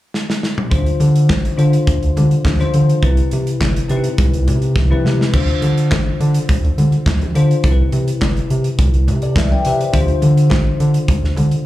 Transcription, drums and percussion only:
0.14 snare medium
0.30 snare medium
0.43 snare medium
0.58 mid tom medium
0.71 kick loud
0.71 closed hi-hat medium
0.71 muted conga soft
0.86 closed hi-hat soft
1.00 closed hi-hat medium
1.00 muted conga medium
1.16 closed hi-hat medium
1.29 kick medium
1.29 snare loud
1.29 clap medium
1.29 high conga medium
1.45 closed hi-hat soft
1.59 closed hi-hat soft
1.73 closed hi-hat medium
1.87 kick loud
1.87 closed hi-hat medium
1.87 muted conga soft
2.03 closed hi-hat soft
2.17 closed hi-hat medium
2.17 low conga medium
2.31 closed hi-hat soft
2.45 kick loud
2.45 snare loud
2.45 clap medium
2.45 high conga medium
2.60 closed hi-hat soft
2.60 high conga medium
2.74 closed hi-hat medium
2.74 high conga medium
2.89 closed hi-hat soft
3.02 kick loud
3.02 closed hi-hat medium
3.02 muted conga soft
3.17 closed hi-hat soft
3.31 closed hi-hat medium
3.31 muted conga medium
3.47 closed hi-hat medium
3.61 kick medium
3.61 snare loud
3.61 clap medium
3.61 high conga medium
3.76 closed hi-hat soft
3.89 closed hi-hat medium
4.04 closed hi-hat medium
4.18 kick loud
4.18 closed hi-hat medium
4.18 muted conga soft
4.18 low conga medium
4.33 closed hi-hat soft
4.48 closed hi-hat medium
4.48 low conga medium
4.62 closed hi-hat soft
4.76 kick loud
4.76 snare medium
4.76 high conga medium
4.93 high conga medium
5.06 snare medium
5.06 high conga soft
5.21 snare medium
5.33 kick loud
5.33 crash medium
5.33 muted conga medium
5.48 closed hi-hat soft
5.62 closed hi-hat medium
5.62 muted conga soft
5.78 closed hi-hat medium
5.91 kick loud
5.91 snare loud
5.91 clap medium
5.91 high conga medium
6.21 closed hi-hat medium
6.34 closed hi-hat medium
6.49 kick loud
6.49 closed hi-hat medium
6.49 muted conga soft
6.49 low conga medium
6.65 closed hi-hat soft
6.78 closed hi-hat medium
6.78 low conga medium
6.92 closed hi-hat soft
7.06 kick loud
7.06 snare loud
7.06 clap medium
7.06 high conga medium
7.21 closed hi-hat soft
7.21 high conga medium
7.35 closed hi-hat medium
7.35 high conga medium
7.51 closed hi-hat soft
7.64 kick loud
7.64 closed hi-hat medium
7.64 muted conga soft
7.92 closed hi-hat medium
7.92 muted conga medium
8.08 closed hi-hat medium
8.21 kick loud
8.21 snare loud
8.21 clap medium
8.21 high conga medium
8.37 closed hi-hat soft
8.50 closed hi-hat medium
8.64 closed hi-hat medium
8.79 kick loud
8.79 closed hi-hat medium
8.79 muted conga soft
8.79 low conga medium
8.94 closed hi-hat soft
9.08 closed hi-hat medium
9.08 low conga medium
9.22 closed hi-hat soft
9.36 kick loud
9.36 snare loud
9.36 clap medium
9.36 high conga medium
9.51 high conga medium
9.65 closed hi-hat medium
9.65 high conga soft
9.81 closed hi-hat soft
9.93 kick loud
9.93 closed hi-hat medium
9.93 muted conga medium
10.08 closed hi-hat soft
10.22 closed hi-hat medium
10.22 muted conga medium
10.37 closed hi-hat medium
10.50 kick medium
10.50 snare loud
10.50 clap medium
10.50 high conga medium
10.80 closed hi-hat medium
10.94 closed hi-hat medium
11.08 kick loud
11.08 closed hi-hat medium
11.08 muted conga soft
11.08 low conga medium
11.24 snare soft
11.36 closed hi-hat medium
11.36 low conga medium
11.51 closed hi-hat soft

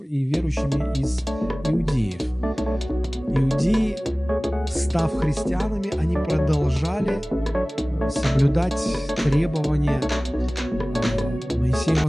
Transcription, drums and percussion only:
0.34 kick loud
0.34 closed hi-hat medium
0.72 kick loud
0.72 closed hi-hat medium
0.95 closed hi-hat medium
1.18 kick medium
1.18 closed hi-hat soft
1.27 closed hi-hat medium
1.50 kick medium
1.50 cross-stick medium
1.65 closed hi-hat medium
1.88 cross-stick medium
1.88 closed hi-hat soft
2.11 closed hi-hat soft
2.20 kick loud
2.20 closed hi-hat medium
2.58 kick loud
2.58 closed hi-hat medium
2.81 closed hi-hat medium
3.04 kick medium
3.04 closed hi-hat soft
3.13 closed hi-hat medium
3.36 kick medium
3.36 cross-stick medium
3.51 closed hi-hat medium
3.74 cross-stick medium
3.74 closed hi-hat soft
3.97 closed hi-hat soft
4.06 kick loud
4.06 closed hi-hat medium
4.44 kick loud
4.44 closed hi-hat medium
4.67 closed hi-hat medium
4.90 kick medium
4.90 closed hi-hat soft
4.99 closed hi-hat medium
5.22 kick loud
5.22 cross-stick medium
5.37 closed hi-hat medium
5.60 cross-stick medium
5.60 closed hi-hat soft
5.83 closed hi-hat soft
5.92 kick loud
5.92 closed hi-hat medium
6.30 kick loud
6.30 closed hi-hat medium
6.53 closed hi-hat medium
6.76 kick medium
6.76 closed hi-hat soft
6.85 closed hi-hat medium
7.08 kick medium
7.08 cross-stick medium
7.23 closed hi-hat medium
7.46 cross-stick medium
7.46 closed hi-hat soft
7.69 closed hi-hat soft
7.78 kick loud
7.78 closed hi-hat medium
8.16 kick loud
8.16 closed hi-hat medium
8.24 clap loud
8.39 closed hi-hat medium
8.62 kick medium
8.62 closed hi-hat soft
8.71 closed hi-hat medium
8.94 kick medium
8.94 cross-stick medium
9.09 closed hi-hat medium
9.18 clap loud
9.32 cross-stick medium
9.32 closed hi-hat soft
9.56 closed hi-hat soft
9.64 kick loud
9.64 closed hi-hat medium
10.02 kick loud
10.02 closed hi-hat medium
10.10 clap loud
10.25 closed hi-hat medium
10.49 kick medium
10.49 closed hi-hat soft
10.57 clap medium
10.57 closed hi-hat medium
10.80 kick medium
10.80 cross-stick medium
10.95 closed hi-hat medium
11.04 clap loud
11.18 cross-stick medium
11.18 closed hi-hat soft
11.42 closed hi-hat soft
11.50 kick loud
11.50 closed hi-hat medium
11.88 kick loud
11.88 closed hi-hat medium
11.97 clap loud

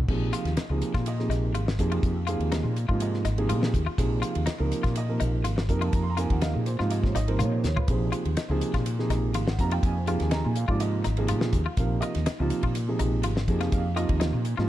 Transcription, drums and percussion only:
0.08 kick loud
0.08 crash medium
0.33 hi-hat pedal medium
0.33 ride medium
0.45 snare soft
0.45 ride medium
0.57 snare loud
0.57 hi-hat pedal medium
0.57 ride medium
0.82 hi-hat pedal medium
0.82 ride medium
0.94 kick medium
0.94 snare soft
0.94 ride medium
1.06 hi-hat pedal medium
1.06 ride medium
1.19 snare soft
1.31 snare soft
1.31 hi-hat pedal medium
1.31 ride medium
1.55 hi-hat pedal medium
1.55 ride medium
1.68 snare loud
1.79 kick medium
1.79 hi-hat pedal medium
1.79 ride medium
1.92 ride medium
2.03 kick loud
2.03 hi-hat pedal medium
2.03 ride medium
2.27 hi-hat pedal medium
2.27 ride medium
2.40 ride medium
2.52 snare loud
2.52 hi-hat pedal medium
2.52 ride medium
2.76 hi-hat pedal medium
2.76 ride medium
2.89 kick medium
3.00 hi-hat pedal medium
3.00 ride medium
3.14 snare soft
3.25 snare soft
3.25 hi-hat pedal medium
3.25 ride medium
3.38 ride medium
3.49 hi-hat pedal medium
3.49 ride medium
3.63 snare medium
3.74 kick medium
3.74 hi-hat pedal medium
3.74 ride medium
3.98 kick medium
3.98 hi-hat pedal medium
3.98 ride medium
4.23 hi-hat pedal medium
4.23 ride medium
4.35 ride medium
4.46 snare loud
4.46 hi-hat pedal medium
4.46 ride medium
4.72 hi-hat pedal medium
4.72 ride medium
4.84 kick medium
4.84 snare soft
4.84 ride medium
4.96 hi-hat pedal medium
4.96 ride medium
5.20 hi-hat pedal medium
5.20 ride medium
5.45 hi-hat pedal medium
5.45 ride medium
5.58 snare loud
5.69 kick medium
5.69 hi-hat pedal medium
5.69 ride medium
5.82 ride medium
5.93 kick loud
5.93 hi-hat pedal medium
5.93 ride medium
6.17 hi-hat pedal medium
6.17 ride medium
6.30 kick medium
6.30 ride medium
6.41 snare loud
6.41 hi-hat pedal medium
6.41 ride medium
6.66 hi-hat pedal medium
6.66 ride medium
6.80 snare soft
6.90 hi-hat pedal medium
6.90 ride medium
7.04 kick medium
7.04 snare soft
7.15 snare soft
7.15 hi-hat pedal medium
7.15 ride medium
7.28 ride medium
7.39 hi-hat pedal medium
7.39 high tom medium
7.64 snare medium
7.64 hi-hat pedal medium
7.77 floor tom medium
7.88 kick loud
7.88 hi-hat pedal medium
7.88 ride medium
8.12 hi-hat pedal medium
8.12 ride medium
8.25 ride medium
8.37 snare loud
8.37 hi-hat pedal medium
8.37 ride medium
8.61 hi-hat pedal medium
8.61 ride medium
8.74 kick medium
8.74 snare soft
8.74 ride medium
8.86 hi-hat pedal medium
8.86 ride medium
8.99 snare soft
9.10 snare soft
9.10 hi-hat pedal medium
9.10 ride medium
9.34 hi-hat pedal medium
9.34 ride medium
9.48 snare loud
9.59 kick medium
9.59 hi-hat pedal medium
9.59 ride medium
9.71 ride medium
9.83 kick loud
9.83 hi-hat pedal medium
9.83 ride medium
10.07 hi-hat pedal medium
10.07 ride medium
10.20 snare soft
10.20 ride medium
10.31 snare loud
10.31 hi-hat pedal medium
10.31 ride medium
10.55 hi-hat pedal medium
10.55 ride medium
10.69 kick medium
10.80 hi-hat pedal medium
10.80 ride medium
11.04 snare soft
11.04 hi-hat pedal medium
11.04 ride medium
11.17 ride medium
11.28 hi-hat pedal medium
11.28 ride medium
11.41 snare loud
11.53 kick medium
11.53 hi-hat pedal medium
11.53 ride medium
11.77 kick loud
11.77 hi-hat pedal medium
11.77 ride medium
12.02 hi-hat pedal medium
12.02 ride medium
12.15 snare soft
12.15 ride medium
12.26 snare loud
12.26 hi-hat pedal medium
12.26 ride medium
12.50 hi-hat pedal medium
12.50 ride medium
12.63 kick medium
12.63 ride medium
12.75 hi-hat pedal medium
12.75 ride medium
12.99 hi-hat pedal medium
12.99 ride medium
13.23 hi-hat pedal medium
13.23 ride medium
13.37 snare loud
13.48 kick medium
13.48 hi-hat pedal medium
13.48 ride medium
13.61 snare soft
13.61 ride medium
13.72 kick loud
13.72 hi-hat pedal medium
13.72 ride medium
13.97 hi-hat pedal medium
13.97 ride medium
14.09 kick medium
14.09 ride medium
14.21 snare loud
14.21 hi-hat pedal medium
14.21 ride medium
14.45 hi-hat pedal medium
14.45 ride medium
14.59 snare soft

